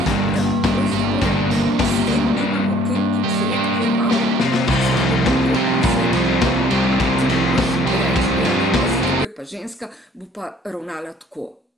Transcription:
<<
  \new Staff \with { instrumentName = "Overdriven electric guitar" } { \time 4/4 \key c \dorian \tempo 4 = 104 g,4 d'8 g'8 d'8 bes8 g'8 d'8 | g,4 d'8 g'8 d'8 bes8 g'8 c8 | c8 f8 c'8 g'8 c'8 f'8 c'8 g'8 | c8 f8 c'8 g'8 c'8 f'8 c'8 g'8 | }
  \new Staff \with { instrumentName = "Overdriven electric guitar" } { \time 4/4 \key c \dorian <g bes d'>8 <g bes>8 <g bes>8 <g bes>8 <g bes d'>8 <g bes>8 <g bes>8 <g bes>8 | <g bes d'>8 <g bes>8 <g bes>8 <g bes>8 <g bes d'>8 <g bes>8 <g bes>8 <f c' f'>8 | <g c' f'>8 <g c' f'>16 <c' f'>16 <g c' f'>16 <c' f'>16 <g c' f'>16 <c' f'>8 <c' f'>8 <c' f'>16 <g c' f'>8 <g c' f'>16 <c' f'>16 | <g c' f'>8 <g c' f'>16 <c' f'>16 <g c' f'>16 <c' f'>16 <g c' f'>16 <c' f'>8 <c' f'>8 <c' f'>16 <g c' f'>8 <g c' f'>16 <c' f'>16 | }
  \new Staff \with { instrumentName = "Picked electric bass" } { \clef bass \time 4/4 \key c \dorian g,,4 g,,8 g,,8 g,,4 g,,8 d,8 | r1 | c,8 c,8 c,8 c8 bes,8 c,8 c,8 c,8 | c,8 c,8 c,8 c,8 c,8 g,8 c,8 fis,,8 | }
  \new DrumStaff \with { instrumentName = "Drums" } \drummode { \time 4/4 <hh bd>8 hh8 <hh bd sn>8 hh8 <hh bd>8 hh8 <hh bd sn>8 hh8 | r4 r4 r4 sn8 sn16 sn16 | <cymc bd>8 cymr8 <bd cymr sn>8 cymr8 <bd cymr>8 cymr8 <bd cymr sn>8 cymr8 | <bd cymr>8 cymr8 <bd cymr sn>8 <cymr sn>8 <bd cymr>8 cymr8 <bd cymr sn>8 cymr8 | }
>>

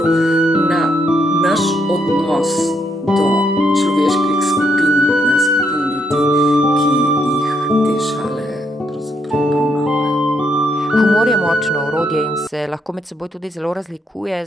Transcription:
<<
  \new Staff \with { instrumentName = "Tin whistle" } { \time 6/8 \key d \mixolydian \tempo 4. = 39 fis'''8 e'''8 d'''8 b''4 r8 | b''8 c'''8 d'''8 fis'''4 e'''8 | d'''2 r4 | a''8 c'''8 d'''8 fis'''4 e'''8 | }
  \new Staff \with { instrumentName = "Nylon-string guitar" } { \time 6/8 \key d \mixolydian e8 d'8 e'8 g8 b'8 e'8 | g8 d'8 fis'8 d'8 b'8 fis'8 | d8 c'8 fis'8 a8 c''8 fis'8 | d8 c'8 fis'8 a8 c''8 fis'8 | }
>>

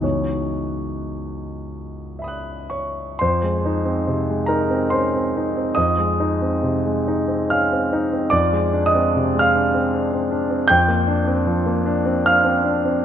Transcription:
<<
  \new Staff \with { instrumentName = "Grand piano" } { \time 3/4 \key cis \minor \tempo 4 = 71 << { cis''2~ cis''8 <cis'' cis'''>8 | \key f \minor <c'' c'''>4. <bes' bes''>8 <c'' c'''>4 | <ees'' ees'''>2 <f'' f'''>8 r8 | \tuplet 3/2 { <d'' d'''>4 <ees'' ees'''>8~ <ees'' ees'''>8 <f'' f'''>4~ } <f'' f'''>4 |
<g'' g'''>2 <f'' f'''>4 | } \\ { r2 <e'' b'' dis''' fis'''>4 | f,16 aes16 ees'16 c'16 c16 aes16 ees'16 c'16 des'16 c'16 ees'16 c'16 | f,16 aes16 ees'16 c'16 c16 aes16 ees'16 c'16 des'16 c'16 ees'16 c'16 | f,16 aes16 d'16 c'16 c16 aes16 d'16 c'16 d'16 c'16 d'16 c'16 |
f,16 bes16 d'16 c'16 f16 bes16 d'16 c'16 d'16 c'16 d'16 c'16 | } >> }
  \new Staff \with { instrumentName = "Grand piano" } { \time 3/4 \key cis \minor <cis, e b dis' fis'>2. | \key f \minor r2. | r2. | r2. |
r2. | }
>>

